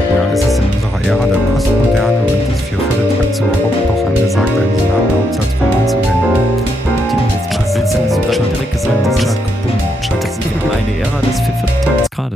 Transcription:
0.00 F4 C5 D5 F5
0.09 D2 A#3 D4 F4 G#4 C5
0.30 D4 G#4 A#4 D5
0.41 C2 A#3 D4 F4 G#4 C5, kick, hi-hat pedal, ride
0.60 snare
0.72 A#1, kick, ride
1.03 G1 D4 G#4 A#4 D5, kick, hi-hat pedal, ride
1.22 ride
1.34 F1 A#3 C#4 D4 F4 G#4 C5 C#5, kick, ride
1.65 G#1 A#3 D4 F4 G#4 A#4 C5 D5, kick, hi-hat pedal, ride
1.84 F4 C5 D5 F5, ride
1.96 A#1, kick, ride
2.18 D4 G#4 A#4 D5
2.27 C2, kick, hi-hat pedal, ride
2.39 snare
2.48 snare
2.59 D2, kick, ride
2.78 A#3 D4 F4 G#4 C5, snare
2.90 G2 D4 G#4 A#4 D5, kick, hi-hat pedal, ride
3.10 snare, ride
3.22 G#2 C#4 C#5, kick, ride
3.41 A#3 D4 F4 G#4 C5
3.53 F2 D4 G#4 A#4 D5, kick, hi-hat pedal, ride
3.72 F4 A#4 C#5 F5, snare, ride
3.84 D#2
4.05 C#4 G4 A#4 C#5
4.16 G2, kick, hi-hat pedal, ride
4.34 A#3 C#4 D#4 F4 G4 A#4 C#5
4.47 A#2 D#4 G4 A#4 D#5, kick, ride
4.77 D#2 F4 A#4 C#5 F5, kick, hi-hat pedal, ride
4.88 C#2
4.97 A#1 A#3 C#4 D#4 E4 G4 A#4 C5 D#5
5.09 E2 D#4 D#5, kick, ride
5.40 C2, kick, hi-hat pedal, ride
5.60 A#3 C#4 E4 F#4 G4 C#5 F#5
5.72 A#1 G4 C#5 E5 G5, kick, ride
6.03 A1 A4 A5, kick, hi-hat pedal, ride
6.21 A#3 D4 F4 G4 G#4 C5 C#5 E5 G5, muted upright bass stroke
6.34 A#1 G4 G5, kick, ride
6.66 C2, kick, snare, hi-hat pedal, ride
6.85 A#3 D4 F4 G#4 C5 G5, kick, ride
6.97 D2 G#5, kick, ride
7.17 G5, snare
7.28 F2 F5, kick, hi-hat pedal, ride
7.48 D#5, ride
7.60 G2 D5, kick, ride
7.81 D#5
7.91 D#2 C5, kick, hi-hat pedal, ride
8.10 B3 D4 F4 G4 A#4 D5
8.22 F2 B4, kick, ride
8.42 snare
8.53 D3, kick, snare, hi-hat pedal, ride
8.73 D5, kick, ride
8.85 C3 B3 C#4 E4 G#4 C#5 D#5, kick, ride
9.04 A#3 C4 D#4 G4 C5
9.16 G#2, kick, hi-hat pedal, ride
9.36 ride
9.47 G2, kick, ride
9.66 F5, snare
9.78 D#2 G5, kick, hi-hat pedal, ride
9.88 C2
9.99 A#1
10.10 F2 A3 D#4 F4 G4 C5, kick, ride
10.41 F1, kick, hi-hat pedal, ride
10.61 A3 D#4 F4 G4 C5, ride
10.72 G1, kick, ride
11.04 A1, kick, hi-hat pedal, ride
11.23 F5, snare, ride
11.35 A#1
11.66 C2 C#5, kick, hi-hat pedal, ride
11.86 A#3 D4 F4 G#4 C5 D5, ride
11.97 G#1 F5, kick, ride

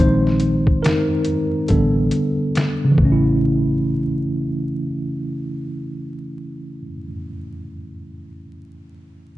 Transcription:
Already playing: D#3 C5
0.00 A#1 G#3 C4 D#4
0.27 snare
0.40 closed hi-hat
0.67 kick
0.83 D#4 A#4, finger snap, snare, closed hi-hat
1.25 closed hi-hat
1.68 A1 D3 G3 B3 D4 A4, kick, closed hi-hat
2.11 closed hi-hat
2.55 finger snap, snare, closed hi-hat
2.85 C#3
2.91 E3
2.98 A1 A3, kick
3.05 C#4
3.12 E4

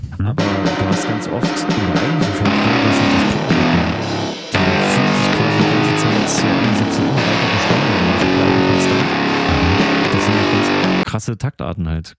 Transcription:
0.38 snare
0.65 snare
0.91 snare
1.43 snare
1.69 snare
1.95 snare
2.21 snare
2.45 C#1 C#2 G#2 C#3, kick, open hi-hat
2.97 open hi-hat
3.23 C#1 C#2 G#2
3.49 E1 E2 B2, snare, open hi-hat
3.75 C#1 C#2 G#2
4.02 open hi-hat
4.54 G1 G2 D3 G3, kick, open hi-hat
5.07 open hi-hat
5.33 G#1 G#2 D#3 G#3, kick
5.58 snare, open hi-hat
6.10 C#1 C#2 G#2, open hi-hat
6.38 F#1 F#2 C#3, kick
6.64 C#1 C#2 G#2, kick, open hi-hat
7.16 C#1 C#2 G#2 C#3, open hi-hat
7.69 snare, open hi-hat
8.21 F#1 F#2 C#3 F#3, kick, open hi-hat
8.74 open hi-hat
9.00 C#1 C#2 G#2 C#3, kick, snare
9.27 open hi-hat
9.78 snare, open hi-hat
10.05 G1 G2 D3 G3, kick
10.32 open hi-hat
10.83 F#1 F#2 C#3 F#3, kick, open hi-hat

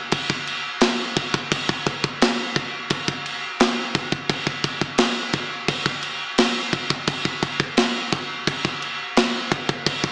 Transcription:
0.12 kick, crash
0.30 kick
0.47 crash
0.81 snare, crash
1.16 kick, crash
1.34 kick
1.52 kick, crash
1.69 kick
1.86 kick, crash
2.04 kick
2.22 snare, crash
2.56 kick, crash
2.90 kick, crash
3.08 kick
3.26 crash
3.60 snare, crash
3.95 kick, crash
4.12 kick
4.29 kick, crash
4.47 kick
4.64 kick, crash
4.81 kick
4.98 snare, crash
5.33 kick, crash
5.68 kick, crash
5.86 kick
6.03 crash
6.38 snare, crash
6.73 kick, crash
6.90 kick
7.07 kick, crash
7.25 kick
7.43 kick, crash
7.60 kick
7.77 snare, crash
8.13 kick, crash
8.47 kick, crash
8.65 kick
8.82 crash
9.17 snare, crash
9.52 kick, crash
9.69 kick
9.86 kick, crash
10.04 kick

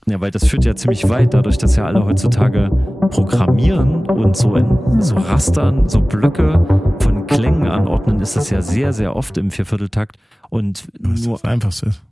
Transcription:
0.42 C2
0.57 C2
0.88 G3
1.03 G2
1.19 B2
1.34 C3
1.49 C2
1.64 C2
1.95 G3
2.10 G2
2.26 B2
2.41 C3
2.56 C2
2.71 C2
3.02 G3
3.17 G2
3.33 B2
3.48 C3
3.63 C2
3.79 C2
4.09 G3
4.24 G2
4.40 B2
4.55 C3
4.71 C2
4.86 C2
5.17 G3
5.32 D2
5.47 F2
5.62 G2
5.78 G1
5.93 G1
6.23 D3
6.39 D2
6.54 F2
6.69 G2
6.85 G1
7.00 G1
7.30 D3
7.46 D2
7.61 F2
7.76 G2
7.92 G1
8.07 G1
8.38 D3
8.53 D2
8.68 F2
8.84 G2
8.99 G1
9.14 G1
9.30 G2
9.45 G1
9.60 G1
9.76 B1
9.91 B1
10.07 G1

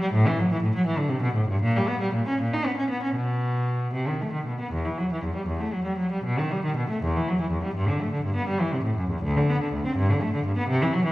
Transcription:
0.00 G3
0.13 A2
0.27 E3
0.39 F#3
0.52 E3
0.62 A2
0.75 F#3
0.86 E3
0.98 D3
1.09 C3
1.22 B2
1.35 A2
1.48 G2
1.62 A#2
1.76 G3
1.88 B3
2.01 G3
2.14 A#2
2.28 C#4
2.41 A#2
2.53 D#4
2.65 B3
2.77 C#4
2.90 B3
3.03 C#4
3.15 B2
3.94 C3
4.08 D#3
4.21 A3
4.33 D#3
4.46 B2
4.61 B3
4.72 E2
4.85 E3
4.98 F#3
5.12 E3
5.24 E2
5.35 G3
5.47 E2
5.60 A3
5.73 F#3
5.84 G3
5.98 F#3
6.12 G3
6.24 B2
6.39 D#3
6.51 G3
6.65 D#3
6.77 B2
6.90 A3
7.03 E2
7.17 E3
7.29 F#3
7.41 E3
7.51 E2
7.64 G3
7.74 G2
7.89 D3
8.02 A3
8.12 D3
8.25 G2
8.36 B3
8.47 G3
8.60 E3
8.73 C3
8.84 A2
8.97 F#2
9.10 E2
9.22 D2
9.37 D3
9.50 B3
9.61 D3
9.73 D2
9.86 C4
9.96 G2
10.11 D3
10.21 A3
10.34 D3
10.46 G2
10.57 B3
10.68 C3
10.82 E3
10.93 F#3
11.05 E3

